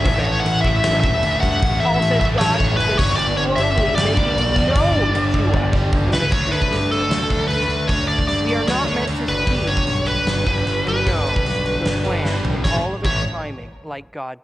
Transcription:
<<
  \new Staff \with { instrumentName = "Lead electric guitar" } { \time 4/4 \key a \mixolydian \tempo 4 = 153 e''8 cis''8 fis''8 e''4 e''4 fis''8~ | fis''8 e''4 e''8 cis''4 b'8 cis''8 | d''8 cis''8 e''4 d''2~ | d''2. r8 b'8 |
cis''8 b'4 a'4. b'4 | cis''8 d''8 d''4 cis''4 r8 b'8~ | b'8 cis''4 b'2 b'8~ | b'2.~ b'8 r8 |
cis''8 r8 cis''8 r2 r8 | }
  \new Staff \with { instrumentName = "Overdriven electric guitar" } { \clef bass \time 4/4 \key a \mixolydian <a, e a>4. <a, e a>4. <a, e a>4 | <a, e a>4. <a, e a>4. <a, e a>8 <g, d g>8~ | <g, d g>4 <g, d g>4. <g, d g>4 <g, d g>8~ | <g, d g>4 <g, d g>4. <g, d g>4 r8 |
<d a d'>2~ <d a d'>8 <d a d'>8 <d a d'>4 | <d a d'>2~ <d a d'>8 <d a d'>8 <d a d'>4 | <g, d g>2~ <g, d g>8 <g, d g>8 <g, d g>4 | <g, d g>2~ <g, d g>8 <g, d g>8 <g, d g>4 |
<a, e a>8 r8 <a, e a>8 r2 r8 | }
  \new Staff \with { instrumentName = "Picked electric bass" } { \clef bass \time 4/4 \key a \mixolydian a,,4 a,,8 a,,8 a,,8 e,,8 d,8 g,8 | a,,8 a,,8 a,,8 a,,8 a,,4 fis,,8 g,,8 | g,,4 g,,8 g,,8 g,,8 d,8 b,,8 e,8 | g,,8 g,,8 g,,8 g,,8 g,,4 g,,8 cis,8 |
d,4 g,4 d,8 d,8 d,8 d,8 | d,4 g,4 d,8 d,8 d,8 fis,,8 | g,,4 b,,4 g,,8 g,,8 g,,8 g,,8 | g,,4 b,,4 g,,8 g,,8 g,,8 b,,8 |
a,,8 r8 a,,8 r2 r8 | }
  \new DrumStaff \with { instrumentName = "Drums" } \drummode { \time 4/4 <cymc bd>4 cymc8 bd8 <cymc sn>8 bd8 cymc8 <bd sn>8 | <cymc bd>4 cymc8 bd8 <cymc sn>8 bd8 cymc8 <cymc bd sn>8 | cymc4 cymc8 bd8 <cymc sn>8 bd8 cymc8 <bd sn>8 | <cymc bd>4 cymc8 bd8 bd8 bd8 bd8 sn8 |
<cymc bd>8 hho16 bd16 hho8 hho8 <hho sn>8 <hho bd>8 hho16 sn16 hho8 | <hho bd>8 hho16 bd16 hho8 hho8 <hho sn>8 hho8 hho8 hho8 | <hho bd>8 hho16 bd16 hho8 hho8 <hho sn>8 <hho bd>8 hho8 hho8 | <hho bd>8 hho16 bd16 hho8 hho8 <hho sn>8 hho8 sn8 tomfh8 |
<bd sn>4 <cymc bd>4 r4 r4 | }
>>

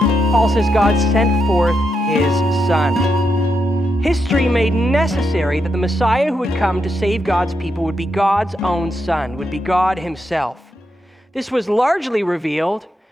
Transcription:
<<
  \new Staff \with { instrumentName = "Flute" } { \time 4/4 \key ees \dorian \tempo 4 = 112 bes''4 aes''4 aes''8 bes''8 c'''8 aes''8 | bes''2. r4 | r1 | r1 |
r1 | r1 | }
  \new Staff \with { instrumentName = "Hollow-body jazz guitar" } { \time 4/4 \key ees \dorian <aes des' ees' f' c''>4. <aes des' ees' f' c''>2~ <aes des' ees' f' c''>8 | <bes des' f' ges' des''>4. <bes des' f' ges' des''>2~ <bes des' f' ges' des''>8 | <ges des' ees' f' bes'>4. <ges des' ees' f' bes'>2~ <ges des' ees' f' bes'>8 | <ges des' ees' f' bes'>4. <ges des' ees' f' bes'>2~ <ges des' ees' f' bes'>8 |
<aes des' ees' f' c''>4. <aes des' ees' f' c''>2~ <aes des' ees' f' c''>8 | <bes des' f' ges' des''>4. <bes des' f' ges' des''>2~ <bes des' f' ges' des''>8 | }
  \new Staff \with { instrumentName = "Analog synth bass" } { \clef bass \time 4/4 \key ees \dorian des,4~ des,16 r16 des,4.~ des,16 r8. | ges,4~ ges,16 r16 ges,8 ges,4~ ges,16 des,16 des,16 r16 | ees,4~ ees,16 r16 ees,4.~ ees,16 r8. | ees,4~ ees,16 r16 ees,4. ges,16 r16 ges,16 r16 |
des,4~ des,16 r16 des,4.~ des,16 r8. | ges,4~ ges,16 r16 ges,2 bes,16 r16 | }
>>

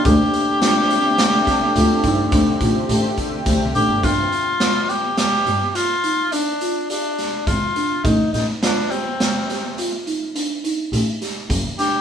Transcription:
<<
  \new Staff \with { instrumentName = "Marimba" } { \time 7/4 \key d \phrygian \tempo 4 = 105 d'4 f'8 g'4 g'8 f'8 ees'8 d'8 f'8 g'8 g'4 d'8 | d'4 f'8 g'4 g'8 f'8 ees'8 d'8 f'8 g'8 g'4 d'8 | ees'4 f'8 g'4 g'8 f'8 ees'8 d'8 ees'8 g'8 g'4 d'8 | }
  \new Staff \with { instrumentName = "Tenor saxophone" } { \time 7/4 \key d \phrygian g'1. r8 g'8 | f'4. g'8 g'8.~ g'32 g'32 f'4 d'4 d'4 f'4 | ees'8 ees'8 d'8 c'2 r2. g'8 | }
  \new Staff \with { instrumentName = "Alto saxophone" } { \time 7/4 \key d \phrygian d'1. r4 | r1. r4 | r1. r4 | }
  \new Staff \with { instrumentName = "Analog synth pad" } { \time 7/4 \key d \phrygian <d a c' g'>8. <d a c' g'>8. r16 <d a c' a'>8. r16 <d a c' a'>8. r16 <d a c' g'>8. <d a c' g'>8. r16 <d a c' g'>8. r16 <d a c' g'>8 | r1. r4 | r1. r4 | }
  \new Staff \with { instrumentName = "Double bass" } { \clef bass \time 7/4 \key d \phrygian d,2. d,8 g,8 d,8 a,,8 a,,4 d,16 c,16 a,,16 g,,16 | g,,8 r2 g,2.~ g,8 aes,,4 | a,,8 a,,1 r8 a,,4 fis,,8 r8 | }
  \new DrumStaff \with { instrumentName = "Drums" } \drummode { \time 7/4 <hh bd>8 hh8 <hh sn>8 hh8 <hh sn>8 <hh bd sn>8 hh8 <hh bd>8 <hh bd>8 <hh bd>8 hh8 <hh bd>8 <hh bd>8 hh8 | <hh bd>8 hh8 <hh sn>8 hh8 <hh sn>8 hh8 hh8 hh8 hh8 hh8 hh8 <hh sn>8 <hh bd>8 hh8 | <hh bd>8 <hh sn>8 <hh sn>8 hh8 <hh sn>8 <hh sn>8 hh8 hh8 hh8 hh8 hh8 <hh sn>8 <hh bd>8 <hh sn>8 | }
>>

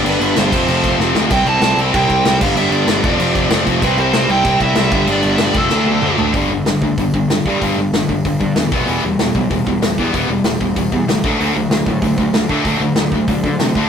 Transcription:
<<
  \new Staff \with { instrumentName = "Lead electric guitar" } { \time 4/4 \key g \mixolydian \tempo 4 = 190 b'8 b'8 c''2 r4 | g''8 a''4 r8 g''4. f''8 | e''8 d''2. r8 | b'8 c''4 g''4 e''4. |
d''8. e''16 d''8 a'2 r8 | \key g \major r1 | r1 | r1 |
r1 | r1 | r1 | }
  \new Staff \with { instrumentName = "Distorted electric guitar" } { \clef bass \time 4/4 \key g \mixolydian <g, d g b d'>4 <g, d g b d'>8 <f, c f a c'>8 <f, c f a c'>4 <f, c f a c'>8 <f, c f a c'>8 | <c g c' e'>4 <c g c' e'>8 <c g c' e'>8 <c g c' e'>4 <c g c' e'>8 <g, d g b d'>8 | <g, d g b d'>4 <g, d g b d'>8 <f, c f a c'>8 <f, c f a c'>4 <f, c f a c'>8 <f, c f a c'>8 | <c g c' e'>4 <c g c' e'>8 <c g c' e'>8 <c g c' e'>4 <c g c' e'>8 <g, d g b d'>8 |
<g, d g b d'>4 <g, d g b d'>8 <f, c f a c'>8 <d fis a d'>4 <d fis a d'>8 <d fis a d'>8 | \key g \major <g, d g>8 <g, d>8 <g, d>8 <g, d>8 <g, d>8 <g, d>8 <g, d>8 <g, d g>8 | <g, d g>8 <g, d>8 <g, d>8 <g, d>8 <g, d>8 <g, d>8 <g, d>8 <e g b>8 | <e g b>8 <e g>8 <e g>8 <e g>8 <e g>8 <e g>8 <e g>8 <e g b>8 |
<e g b>8 <e g>8 <e g>8 <e g>8 <e g>8 <e g>8 <e g>8 <d fis a>8 | <d fis a>8 <d fis>8 <d fis>8 <d fis>8 <d fis>8 <d fis>8 <d fis>8 <d fis a>8 | <d fis a>8 <d fis>8 <d fis>8 <d fis>8 <d fis>8 <d fis>8 <d fis>8 <d fis a>8 | }
  \new Staff \with { instrumentName = "Distorted electric guitar" } { \clef bass \time 4/4 \key g \mixolydian <g, d g>4 <g, d g>8 <f, c f>8 <f, c f>4 <f, c f>8 <f, c f>8 | <c g c'>4 <c g c'>8 <c g c'>8 <c g c'>4 <c g c'>8 <g, d g>8 | <g, d g>4 <g, d g>8 <f, c f>8 <f, c f>4 <f, c f>8 <f, c f>8 | <c g c'>4 <c g c'>8 <c g c'>8 <c g c'>4 <c g c'>8 <g, d g>8 |
<g, d g>4 <g, d g>8 <f, c f>8 <d a d'>4 <d a d'>8 <d a d'>8 | \key g \major <g, d g>8 <g, d>8 <g, d>8 <g, d>8 <g, d>8 <g, d>8 <g, d>8 <g, d g>8 | <g, d g>8 <g, d>8 <g, d>8 <g, d>8 <g, d>8 <g, d>8 <g, d>8 <e, b, e>8 | <e, b, e>8 <e, b,>8 <e, b,>8 <e, b,>8 <e, b,>8 <e, b,>8 <e, b,>8 <e, b, e>8 |
<e, b, e>8 <e, b,>8 <e, b,>8 <e, b,>8 <e, b,>8 <e, b,>8 <e, b,>8 <d a d'>8 | <d a d'>8 <d a>8 <d a>8 <d a>8 <d a>8 <d a>8 <d a>8 <d a d'>8 | <d a d'>8 <d a>8 <d a>8 <d a>8 <d a>8 <d a>8 <d a>8 <d a d'>8 | }
  \new Staff \with { instrumentName = "Distorted electric guitar" } { \clef bass \time 4/4 \key g \mixolydian <g, d g>4. <f, c f>2~ <f, c f>8 | <c g c'>2.~ <c g c'>8 <g, d g>8~ | <g, d g>4. <f, c f>2~ <f, c f>8 | <c g c'>2.~ <c g c'>8 <g, d g>8~ |
<g, d g>4. r8 <d a d'>2 | \key g \major r1 | r1 | r1 |
r1 | r1 | r1 | }
  \new Staff \with { instrumentName = "Picked electric bass" } { \clef bass \time 4/4 \key g \mixolydian g,,8 g,,8 g,,8 f,,8 f,,4 f,,8 d,8 | c,8 c,8 c,8 c,8 c,8 c,8 c,8 g,,8 | g,,8 g,,8 g,,8 f,,8 f,,4 f,,8 f,,8 | c,8 c,8 c,8 c,8 c,8 c,8 c,8 g,,8 |
g,,8 g,,8 g,,8 f,,8 d,4 d,8 d,8 | \key g \major g,,8 g,,8 g,,8 d,8 g,,8 g,,8 g,,8 g,8 | g,,8 g,,8 g,,8 g,,8 g,,8 g,8 e,8 e,,8 | e,,8 e,,8 e,,8 b,,8 e,,8 e,,8 e,,8 e,8 |
e,,8 e,,8 e,,8 e,,8 e,,8 e,8 d,8 d,8 | d,8 d,8 d,8 a,8 d,8 d,8 d,8 d8 | d,8 d,8 d,8 d,8 d,8 d8 c8 d,8 | }
  \new DrumStaff \with { instrumentName = "Drums" } \drummode { \time 4/4 cymc8 cymc8 <cymc sn>8 <cymc bd>8 cymc8 <cymc bd>8 sn8 sn8 | <cymc bd>8 cymc8 <cymc sn>8 cymc8 <cymc bd>8 <cymc bd>8 <cymc sn>8 <cymc bd>8 | cymc8 cymc8 <cymc sn>8 <cymc bd>8 cymc8 <cymc bd>8 <cymc sn>8 <cymc bd>8 | <cymc bd>8 cymc8 <cymc sn>8 cymc8 <cymc bd>8 <cymc bd>8 <cymc sn>8 <cymc bd>8 |
cymc8 cymc8 <cymc sn>8 <cymc bd>8 sn8 tommh8 toml8 tomfh8 | <hho bd>4 <hho sn>8 bd8 <hho bd>8 bd8 <hho sn>8 bd8 | <hho bd>4 <hho sn>8 bd8 <hho bd>8 bd8 <hho sn>8 bd8 | hho4 <hho sn>8 bd8 <hho bd>8 bd8 <hho sn>8 bd8 |
<hho bd>4 <hho sn>8 bd8 <hho bd>8 bd8 <hho sn>8 bd8 | hho4 <hho sn>8 bd8 <hho bd>8 bd8 <hho sn>8 bd8 | <hho bd>4 <hho sn>8 bd8 <hho bd>8 bd8 <hho sn>8 bd8 | }
>>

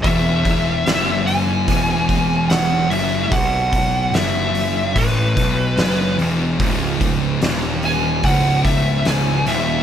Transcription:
<<
  \new Staff \with { instrumentName = "Lead electric guitar" } { \time 4/4 \key e \major \tempo 4 = 73 e''4. gis''4. fis''8 e''8 | fis''4 e''4 b'4. r8 | r4. gis''8 fis''8 e''8 gis''8 e''8 | }
  \new Staff \with { instrumentName = "Distorted electric guitar" } { \clef bass \time 4/4 \key e \major e,4 fis,4 e,4. fis,8 | b,4 fis,4 a,8 b,8 fis,8 e,8 | cis,4 dis,4 cis,4. dis,8 | }
  \new Staff \with { instrumentName = "Distorted electric guitar" } { \clef bass \time 4/4 \key e \major e,4 fis,4 e,4. fis,8 | b,4 fis,4 a,8 b,8 fis,8 e,8 | cis,4 dis,4 cis,4. dis,8 | }
  \new Staff \with { instrumentName = "Picked electric bass" } { \clef bass \time 4/4 \key e \major e,,4 fis,,4 e,,4. fis,,8 | b,,4 fis,,4 a,,8 b,,8 fis,,8 e,,8 | cis,,4 dis,,4 cis,,4. dis,,8 | }
  \new DrumStaff \with { instrumentName = "Drums" } \drummode { \time 4/4 <hho bd>8 <hho bd>8 <hho sn>8 hho8 <hho bd>8 <hho bd>8 <hho sn>8 hho8 | <hho bd>8 <hho bd>8 <hho sn>8 hho8 <hho bd>8 <hho bd>8 <hho sn>8 hho8 | <hho bd>8 <hho bd>8 <hho sn>8 hho8 <hho bd>8 <hho bd>8 <hho sn>8 <hho sn>8 | }
>>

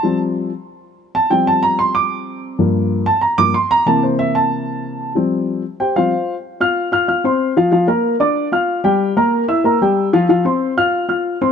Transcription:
<<
  \new Staff \with { instrumentName = "Upright piano" } { \time 4/4 \key f \major \tempo 4 = 187 a''8 r2. a''8 | g''8 a''8 bes''8 c'''8 d'''4. r8 | r4. a''8 bes''8 d'''8 c'''8 bes''8 | a''8 c''8 e''8 a''2~ a''8 |
r2 <g' c'' g''>8 <f' c'' f''>4~ <f' c'' f''>16 r16 | r8 <f' f'' f'''>4 <f' f'' f'''>8 <f' f'' f'''>8 <c' c'' c'''>4 <f f' f''>8 | <f f' f''>8 <bes bes' bes''>4 <d' d'' d'''>4 <f' f'' f'''>4 <g g' g''>8~ | <g g' g''>8 <bes bes' bes''>4 <e' e'' e'''>8 <bes bes' bes''>8 <g g' g''>4 <f f' f''>8 |
<f f' f''>8 <c' c'' c'''>4 <f' f'' f'''>4 <f' f'' f'''>4 <c' c'' c'''>8 | }
  \new Staff \with { instrumentName = "Upright piano" } { \clef bass \time 4/4 \key f \major <f g c'>4. r2 r8 | <f g c'>1 | <g, f bes>4. r4 <g, f bes>8 r4 | <c e bes>1 |
<f g c'>4. r4 <f g c'>8 r4 | r1 | r1 | r1 |
r1 | }
>>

